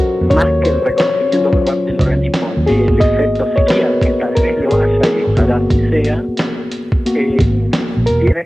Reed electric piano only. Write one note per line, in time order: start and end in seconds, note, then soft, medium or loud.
0.00 1.28 F#3 medium
0.00 1.28 C#4 medium
0.00 1.28 F4 medium
0.00 0.32 F#4 medium
0.00 2.68 A4 medium
0.00 2.69 A#4 medium
0.00 0.64 C5 medium
0.00 0.30 C#5 medium
0.00 2.69 D#5 medium
0.30 0.46 C#5 loud
0.64 0.79 C5 medium
0.98 2.63 C#5 medium
1.33 2.29 F#3 medium
1.33 2.30 C#4 medium
1.33 2.30 F4 medium
2.66 3.64 A#3 medium
2.66 3.65 B3 soft
2.66 3.65 F#4 medium
2.66 2.98 G#4 medium
3.00 3.57 D#5 loud
3.56 3.68 C#5 medium
3.68 3.99 B3 soft
3.68 3.99 F#4 medium
3.68 3.99 A#4 soft
3.68 4.37 B4 medium
4.35 4.70 A#4 medium
4.69 5.32 G#4 medium
5.37 6.34 A#3 medium
5.37 6.34 B3 soft
5.37 6.35 F#4 medium
7.06 7.36 A#3 soft
7.06 7.36 B3 soft
7.06 7.36 F#4 medium
8.06 8.33 A#4 medium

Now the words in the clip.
más que el reconocimiento por parte del organismo del efecto sequía, que tal vez lo haya y ojalá así sea, eh, tiene